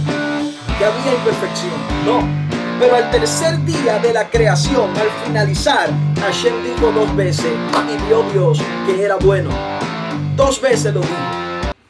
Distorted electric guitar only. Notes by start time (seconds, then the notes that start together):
0.06 D3 A3 D4
0.38 muted distorted electric guitar stroke
0.68 A2 E3 A3
1.88 G2 D3 G3
2.20 G2 D3
2.49 A#2 F3 A#3
2.80 D3 A3 D4
3.11 G2 D3 G3
3.42 G2 D3
3.74 A#2 F3 A#3
4.05 muted distorted electric guitar stroke
4.35 G2 D3
4.64 G2 D3 G3
4.94 A2 E3 A3
5.26 G2 D3
5.56 muted distorted electric guitar stroke
5.87 G2 D3
6.18 F3 C4 F4
6.79 G2 D3 G3
7.09 G2 D3
7.38 A#2 F3 A#3
7.68 D3 A3 D4
7.99 G2 D3 G3
8.29 G2 D3
8.58 A#2 F3 A#3
8.88 muted distorted electric guitar stroke
9.20 G2 D3
9.49 G2 D3 G3
9.80 A2 E3 A3
10.11 G2 D3
10.41 muted distorted electric guitar stroke
10.71 G2 D3
11.01 F3 C4 F4
11.62 G2 D3 G3